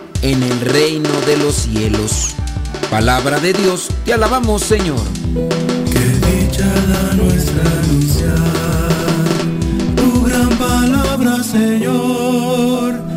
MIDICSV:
0, 0, Header, 1, 2, 480
1, 0, Start_track
1, 0, Tempo, 357143
1, 204, Time_signature, 4, 2, 24, 8
1, 14994, End_track
2, 0, Start_track
2, 0, Title_t, "Drums"
2, 205, Note_on_c, 9, 51, 97
2, 206, Note_on_c, 9, 36, 115
2, 339, Note_off_c, 9, 51, 0
2, 340, Note_off_c, 9, 36, 0
2, 444, Note_on_c, 9, 38, 57
2, 444, Note_on_c, 9, 51, 72
2, 565, Note_off_c, 9, 38, 0
2, 565, Note_on_c, 9, 38, 57
2, 578, Note_off_c, 9, 51, 0
2, 683, Note_off_c, 9, 38, 0
2, 683, Note_on_c, 9, 38, 112
2, 683, Note_on_c, 9, 51, 87
2, 817, Note_off_c, 9, 38, 0
2, 817, Note_off_c, 9, 51, 0
2, 924, Note_on_c, 9, 38, 92
2, 924, Note_on_c, 9, 51, 69
2, 984, Note_off_c, 9, 38, 0
2, 984, Note_off_c, 9, 51, 0
2, 984, Note_on_c, 9, 38, 98
2, 984, Note_on_c, 9, 51, 70
2, 1046, Note_off_c, 9, 38, 0
2, 1046, Note_off_c, 9, 51, 0
2, 1046, Note_on_c, 9, 38, 90
2, 1046, Note_on_c, 9, 51, 69
2, 1106, Note_off_c, 9, 38, 0
2, 1106, Note_off_c, 9, 51, 0
2, 1106, Note_on_c, 9, 38, 90
2, 1106, Note_on_c, 9, 51, 66
2, 1165, Note_off_c, 9, 51, 0
2, 1165, Note_on_c, 9, 51, 94
2, 1241, Note_off_c, 9, 38, 0
2, 1299, Note_off_c, 9, 51, 0
2, 1405, Note_on_c, 9, 38, 91
2, 1405, Note_on_c, 9, 51, 69
2, 1466, Note_off_c, 9, 38, 0
2, 1466, Note_off_c, 9, 51, 0
2, 1466, Note_on_c, 9, 38, 90
2, 1466, Note_on_c, 9, 51, 70
2, 1526, Note_off_c, 9, 38, 0
2, 1526, Note_off_c, 9, 51, 0
2, 1526, Note_on_c, 9, 38, 93
2, 1526, Note_on_c, 9, 51, 70
2, 1585, Note_off_c, 9, 38, 0
2, 1585, Note_off_c, 9, 51, 0
2, 1585, Note_on_c, 9, 38, 88
2, 1585, Note_on_c, 9, 51, 71
2, 1643, Note_off_c, 9, 38, 0
2, 1643, Note_off_c, 9, 51, 0
2, 1643, Note_on_c, 9, 38, 90
2, 1643, Note_on_c, 9, 51, 69
2, 1705, Note_off_c, 9, 38, 0
2, 1705, Note_off_c, 9, 51, 0
2, 1705, Note_on_c, 9, 38, 88
2, 1705, Note_on_c, 9, 51, 67
2, 1764, Note_off_c, 9, 38, 0
2, 1764, Note_off_c, 9, 51, 0
2, 1764, Note_on_c, 9, 38, 89
2, 1764, Note_on_c, 9, 51, 66
2, 1824, Note_off_c, 9, 38, 0
2, 1824, Note_off_c, 9, 51, 0
2, 1824, Note_on_c, 9, 38, 89
2, 1824, Note_on_c, 9, 51, 66
2, 1885, Note_off_c, 9, 38, 0
2, 1885, Note_off_c, 9, 51, 0
2, 1885, Note_on_c, 9, 38, 102
2, 1885, Note_on_c, 9, 51, 75
2, 2007, Note_on_c, 9, 36, 89
2, 2008, Note_on_c, 9, 46, 74
2, 2019, Note_off_c, 9, 38, 0
2, 2019, Note_off_c, 9, 51, 0
2, 2125, Note_off_c, 9, 36, 0
2, 2125, Note_on_c, 9, 36, 117
2, 2125, Note_on_c, 9, 51, 89
2, 2142, Note_off_c, 9, 46, 0
2, 2259, Note_off_c, 9, 36, 0
2, 2260, Note_off_c, 9, 51, 0
2, 2364, Note_on_c, 9, 38, 52
2, 2364, Note_on_c, 9, 51, 67
2, 2487, Note_on_c, 9, 36, 96
2, 2499, Note_off_c, 9, 38, 0
2, 2499, Note_off_c, 9, 51, 0
2, 2604, Note_on_c, 9, 38, 116
2, 2604, Note_on_c, 9, 51, 90
2, 2621, Note_off_c, 9, 36, 0
2, 2738, Note_off_c, 9, 38, 0
2, 2738, Note_off_c, 9, 51, 0
2, 2844, Note_on_c, 9, 36, 103
2, 2844, Note_on_c, 9, 46, 86
2, 2967, Note_on_c, 9, 51, 44
2, 2978, Note_off_c, 9, 36, 0
2, 2978, Note_off_c, 9, 46, 0
2, 3083, Note_off_c, 9, 51, 0
2, 3083, Note_on_c, 9, 51, 97
2, 3206, Note_on_c, 9, 36, 94
2, 3218, Note_off_c, 9, 51, 0
2, 3322, Note_on_c, 9, 51, 80
2, 3340, Note_off_c, 9, 36, 0
2, 3445, Note_on_c, 9, 36, 87
2, 3457, Note_off_c, 9, 51, 0
2, 3563, Note_on_c, 9, 51, 64
2, 3579, Note_off_c, 9, 36, 0
2, 3687, Note_on_c, 9, 38, 46
2, 3698, Note_off_c, 9, 51, 0
2, 3804, Note_off_c, 9, 38, 0
2, 3804, Note_on_c, 9, 38, 102
2, 3804, Note_on_c, 9, 51, 74
2, 3925, Note_off_c, 9, 51, 0
2, 3925, Note_on_c, 9, 51, 43
2, 3938, Note_off_c, 9, 38, 0
2, 4041, Note_off_c, 9, 51, 0
2, 4041, Note_on_c, 9, 51, 95
2, 4042, Note_on_c, 9, 36, 120
2, 4175, Note_off_c, 9, 51, 0
2, 4176, Note_off_c, 9, 36, 0
2, 4284, Note_on_c, 9, 38, 111
2, 4284, Note_on_c, 9, 51, 78
2, 4406, Note_off_c, 9, 38, 0
2, 4406, Note_on_c, 9, 38, 59
2, 4419, Note_off_c, 9, 51, 0
2, 4523, Note_off_c, 9, 38, 0
2, 4523, Note_on_c, 9, 38, 115
2, 4523, Note_on_c, 9, 51, 89
2, 4657, Note_off_c, 9, 38, 0
2, 4657, Note_off_c, 9, 51, 0
2, 4763, Note_on_c, 9, 38, 96
2, 4763, Note_on_c, 9, 51, 75
2, 4823, Note_off_c, 9, 38, 0
2, 4823, Note_off_c, 9, 51, 0
2, 4823, Note_on_c, 9, 38, 99
2, 4823, Note_on_c, 9, 51, 72
2, 4884, Note_off_c, 9, 38, 0
2, 4884, Note_off_c, 9, 51, 0
2, 4884, Note_on_c, 9, 38, 90
2, 4884, Note_on_c, 9, 51, 67
2, 4943, Note_off_c, 9, 38, 0
2, 4943, Note_off_c, 9, 51, 0
2, 4943, Note_on_c, 9, 38, 89
2, 4943, Note_on_c, 9, 51, 68
2, 5077, Note_off_c, 9, 38, 0
2, 5077, Note_off_c, 9, 51, 0
2, 5241, Note_on_c, 9, 36, 101
2, 5241, Note_on_c, 9, 51, 79
2, 5375, Note_off_c, 9, 51, 0
2, 5376, Note_off_c, 9, 36, 0
2, 5483, Note_on_c, 9, 38, 43
2, 5483, Note_on_c, 9, 51, 63
2, 5604, Note_on_c, 9, 36, 90
2, 5617, Note_off_c, 9, 38, 0
2, 5617, Note_off_c, 9, 51, 0
2, 5722, Note_on_c, 9, 38, 99
2, 5722, Note_on_c, 9, 51, 75
2, 5738, Note_off_c, 9, 36, 0
2, 5856, Note_off_c, 9, 38, 0
2, 5856, Note_off_c, 9, 51, 0
2, 5960, Note_on_c, 9, 51, 93
2, 5962, Note_on_c, 9, 36, 119
2, 6094, Note_off_c, 9, 51, 0
2, 6097, Note_off_c, 9, 36, 0
2, 6204, Note_on_c, 9, 38, 51
2, 6204, Note_on_c, 9, 51, 71
2, 6326, Note_on_c, 9, 36, 96
2, 6338, Note_off_c, 9, 38, 0
2, 6338, Note_off_c, 9, 51, 0
2, 6442, Note_on_c, 9, 38, 123
2, 6442, Note_on_c, 9, 51, 93
2, 6460, Note_off_c, 9, 36, 0
2, 6577, Note_off_c, 9, 38, 0
2, 6577, Note_off_c, 9, 51, 0
2, 6683, Note_on_c, 9, 46, 86
2, 6684, Note_on_c, 9, 36, 99
2, 6805, Note_on_c, 9, 51, 44
2, 6817, Note_off_c, 9, 46, 0
2, 6818, Note_off_c, 9, 36, 0
2, 6923, Note_off_c, 9, 51, 0
2, 6923, Note_on_c, 9, 51, 90
2, 7048, Note_on_c, 9, 36, 94
2, 7057, Note_off_c, 9, 51, 0
2, 7182, Note_off_c, 9, 36, 0
2, 7404, Note_on_c, 9, 38, 114
2, 7404, Note_on_c, 9, 51, 93
2, 7530, Note_off_c, 9, 51, 0
2, 7530, Note_on_c, 9, 51, 45
2, 7539, Note_off_c, 9, 38, 0
2, 7647, Note_off_c, 9, 51, 0
2, 7647, Note_on_c, 9, 38, 102
2, 7647, Note_on_c, 9, 51, 79
2, 7781, Note_off_c, 9, 38, 0
2, 7781, Note_off_c, 9, 51, 0
2, 7886, Note_on_c, 9, 46, 78
2, 7887, Note_on_c, 9, 36, 93
2, 8008, Note_on_c, 9, 38, 103
2, 8008, Note_on_c, 9, 51, 75
2, 8020, Note_off_c, 9, 46, 0
2, 8021, Note_off_c, 9, 36, 0
2, 8143, Note_off_c, 9, 38, 0
2, 8143, Note_off_c, 9, 51, 0
2, 8250, Note_on_c, 9, 36, 87
2, 8250, Note_on_c, 9, 46, 74
2, 8366, Note_on_c, 9, 38, 114
2, 8366, Note_on_c, 9, 51, 89
2, 8384, Note_off_c, 9, 36, 0
2, 8384, Note_off_c, 9, 46, 0
2, 8501, Note_off_c, 9, 38, 0
2, 8501, Note_off_c, 9, 51, 0
2, 8606, Note_on_c, 9, 51, 70
2, 8607, Note_on_c, 9, 36, 98
2, 8730, Note_off_c, 9, 51, 0
2, 8730, Note_on_c, 9, 51, 43
2, 8742, Note_off_c, 9, 36, 0
2, 8846, Note_off_c, 9, 51, 0
2, 8846, Note_on_c, 9, 51, 89
2, 8980, Note_off_c, 9, 51, 0
2, 9086, Note_on_c, 9, 38, 106
2, 9086, Note_on_c, 9, 51, 82
2, 9210, Note_on_c, 9, 36, 83
2, 9220, Note_off_c, 9, 38, 0
2, 9220, Note_off_c, 9, 51, 0
2, 9327, Note_on_c, 9, 38, 102
2, 9327, Note_on_c, 9, 51, 77
2, 9344, Note_off_c, 9, 36, 0
2, 9462, Note_off_c, 9, 38, 0
2, 9462, Note_off_c, 9, 51, 0
2, 9568, Note_on_c, 9, 51, 80
2, 9569, Note_on_c, 9, 36, 92
2, 9702, Note_off_c, 9, 51, 0
2, 9703, Note_off_c, 9, 36, 0
2, 9807, Note_on_c, 9, 51, 94
2, 9808, Note_on_c, 9, 36, 112
2, 9941, Note_off_c, 9, 51, 0
2, 9943, Note_off_c, 9, 36, 0
2, 10046, Note_on_c, 9, 38, 52
2, 10046, Note_on_c, 9, 51, 74
2, 10170, Note_on_c, 9, 36, 98
2, 10180, Note_off_c, 9, 38, 0
2, 10180, Note_off_c, 9, 51, 0
2, 10286, Note_on_c, 9, 38, 114
2, 10286, Note_on_c, 9, 51, 94
2, 10304, Note_off_c, 9, 36, 0
2, 10420, Note_off_c, 9, 38, 0
2, 10420, Note_off_c, 9, 51, 0
2, 10526, Note_on_c, 9, 46, 85
2, 10527, Note_on_c, 9, 36, 97
2, 10649, Note_on_c, 9, 51, 44
2, 10661, Note_off_c, 9, 46, 0
2, 10662, Note_off_c, 9, 36, 0
2, 10769, Note_off_c, 9, 51, 0
2, 10769, Note_on_c, 9, 51, 93
2, 10889, Note_on_c, 9, 36, 98
2, 10904, Note_off_c, 9, 51, 0
2, 11005, Note_on_c, 9, 51, 85
2, 11024, Note_off_c, 9, 36, 0
2, 11128, Note_on_c, 9, 36, 83
2, 11139, Note_off_c, 9, 51, 0
2, 11244, Note_on_c, 9, 51, 60
2, 11262, Note_off_c, 9, 36, 0
2, 11371, Note_on_c, 9, 38, 46
2, 11379, Note_off_c, 9, 51, 0
2, 11488, Note_off_c, 9, 38, 0
2, 11488, Note_on_c, 9, 38, 103
2, 11488, Note_on_c, 9, 51, 77
2, 11609, Note_off_c, 9, 51, 0
2, 11609, Note_on_c, 9, 51, 40
2, 11623, Note_off_c, 9, 38, 0
2, 11725, Note_off_c, 9, 51, 0
2, 11725, Note_on_c, 9, 36, 109
2, 11725, Note_on_c, 9, 51, 96
2, 11859, Note_off_c, 9, 51, 0
2, 11860, Note_off_c, 9, 36, 0
2, 11965, Note_on_c, 9, 38, 109
2, 11965, Note_on_c, 9, 51, 84
2, 12088, Note_off_c, 9, 38, 0
2, 12088, Note_on_c, 9, 38, 60
2, 12099, Note_off_c, 9, 51, 0
2, 12204, Note_off_c, 9, 38, 0
2, 12204, Note_on_c, 9, 38, 118
2, 12204, Note_on_c, 9, 51, 90
2, 12338, Note_off_c, 9, 38, 0
2, 12338, Note_off_c, 9, 51, 0
2, 12447, Note_on_c, 9, 38, 91
2, 12447, Note_on_c, 9, 51, 72
2, 12507, Note_off_c, 9, 38, 0
2, 12507, Note_off_c, 9, 51, 0
2, 12507, Note_on_c, 9, 38, 94
2, 12507, Note_on_c, 9, 51, 74
2, 12568, Note_off_c, 9, 38, 0
2, 12568, Note_off_c, 9, 51, 0
2, 12568, Note_on_c, 9, 38, 89
2, 12568, Note_on_c, 9, 51, 66
2, 12627, Note_off_c, 9, 38, 0
2, 12627, Note_off_c, 9, 51, 0
2, 12627, Note_on_c, 9, 38, 90
2, 12627, Note_on_c, 9, 51, 66
2, 12761, Note_off_c, 9, 38, 0
2, 12761, Note_off_c, 9, 51, 0
2, 12925, Note_on_c, 9, 36, 103
2, 12925, Note_on_c, 9, 51, 82
2, 13059, Note_off_c, 9, 36, 0
2, 13059, Note_off_c, 9, 51, 0
2, 13165, Note_on_c, 9, 38, 47
2, 13165, Note_on_c, 9, 51, 59
2, 13287, Note_on_c, 9, 36, 85
2, 13299, Note_off_c, 9, 38, 0
2, 13299, Note_off_c, 9, 51, 0
2, 13405, Note_on_c, 9, 38, 104
2, 13405, Note_on_c, 9, 51, 75
2, 13421, Note_off_c, 9, 36, 0
2, 13540, Note_off_c, 9, 38, 0
2, 13540, Note_off_c, 9, 51, 0
2, 13643, Note_on_c, 9, 51, 94
2, 13645, Note_on_c, 9, 36, 119
2, 13778, Note_off_c, 9, 51, 0
2, 13779, Note_off_c, 9, 36, 0
2, 13886, Note_on_c, 9, 38, 52
2, 13886, Note_on_c, 9, 51, 74
2, 14007, Note_on_c, 9, 36, 100
2, 14020, Note_off_c, 9, 38, 0
2, 14020, Note_off_c, 9, 51, 0
2, 14125, Note_on_c, 9, 38, 120
2, 14125, Note_on_c, 9, 51, 92
2, 14141, Note_off_c, 9, 36, 0
2, 14259, Note_off_c, 9, 38, 0
2, 14259, Note_off_c, 9, 51, 0
2, 14363, Note_on_c, 9, 46, 83
2, 14365, Note_on_c, 9, 36, 104
2, 14485, Note_on_c, 9, 51, 44
2, 14497, Note_off_c, 9, 46, 0
2, 14499, Note_off_c, 9, 36, 0
2, 14601, Note_off_c, 9, 51, 0
2, 14601, Note_on_c, 9, 51, 93
2, 14726, Note_on_c, 9, 36, 101
2, 14736, Note_off_c, 9, 51, 0
2, 14843, Note_on_c, 9, 38, 111
2, 14843, Note_on_c, 9, 51, 81
2, 14860, Note_off_c, 9, 36, 0
2, 14978, Note_off_c, 9, 38, 0
2, 14978, Note_off_c, 9, 51, 0
2, 14994, End_track
0, 0, End_of_file